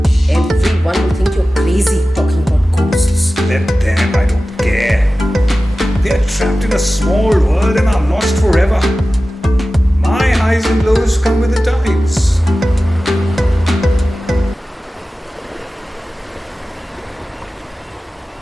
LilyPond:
<<
  \new Staff \with { instrumentName = "Synth pluck" } { \time 4/4 \key d \dorian \tempo 4 = 99 r8. a'8 r16 a'8 g'16 r16 a'16 r16 a'8. r16 | r8. b'8 r16 g'8 b'16 r8 b'16 r8 b'16 r16 | r8. b'8 r16 a'8 b'16 r16 a'16 r16 b'8. r16 | r8. c''8 r16 a'8 g'16 r16 g'16 r4 r16 |
r8. a'8 r16 a'8 g'16 r16 a'16 r16 a'8. r16 | r8. b'8 r16 g'8 b'16 r8 b'16 r8 b'16 r16 | }
  \new Staff \with { instrumentName = "Marimba" } { \time 4/4 \key d \dorian r8 <a d' e' f'>8 r8 <a d' e' f'>8 r8 <a d' e' g'>8 r8 <a d' e' g'>8 | r8 <g b e' g'>8 r8 <g b e' a'>8 r8 <g b e' g'>8 r8 <g b e' a'>8 | r8 <g b d' g'>8 r8 <g b d' a'>8 r8 <g b d' f'>8 r8 <g b d' g'>8 | r8 <g c' e' g'>8 r8 <g c' e' g'>8 r8 <g c' e' a'>8 r8 <g c' e' a'>8 |
r8 <a d' e' f'>8 r8 <a d' e' f'>8 r8 <a d' e' g'>8 r8 <a d' e' g'>8 | r8 <g b e' g'>8 r8 <g b e' g'>8 r8 <g b e' g'>8 r8 <g b e' g'>8 | }
  \new Staff \with { instrumentName = "Sub bass" } { \clef bass \time 4/4 \key d \dorian d,8. e,8. c,2 d,8 | e,8. e,8. f,8 e,8. d,8 r16 e,16 r16 | g,,8. a,,8. g,,2 a,,8 | c,8. c,8. d,8 c,8. b,,8 r16 c,16 r16 |
d,8. e,8. c,2 d,8 | e,8. e,8. f,8 e,8. d,8 r16 e,16 r16 | }
  \new DrumStaff \with { instrumentName = "Drums" } \drummode { \time 4/4 <cymc hh bd>8 hh16 bd16 <hc hh sn>8 <hc hh sn>16 bd16 <hh bd>8 hh8 hh8 hh8 | <hh bd>8 hh16 bd16 hh8 <hc hh sn>8 <hh bd>8 <hc hh sn>16 bd16 hh8 <hh bd>8 | <hh bd>8 hh16 bd16 <hc hh sn>8 <hc hh sn>16 bd16 <hh bd>8 hh8 hh8 hh8 | <hh bd>8 hh16 bd16 <hh ss>8 <hc hh sn>16 bd16 <hh bd>8 <hc hh sn>16 bd16 hh8 <hh bd>16 sn16 |
<hh bd>8 hh16 bd16 <hc hh sn>8 <hc hh sn>16 bd16 <hh bd>8 hh8 hh8 hh8 | <hh bd>8 hh16 bd16 hh8 <hc hh sn>8 <hh bd>8 <hc hh sn>16 bd16 hh8 <hh bd>8 | }
>>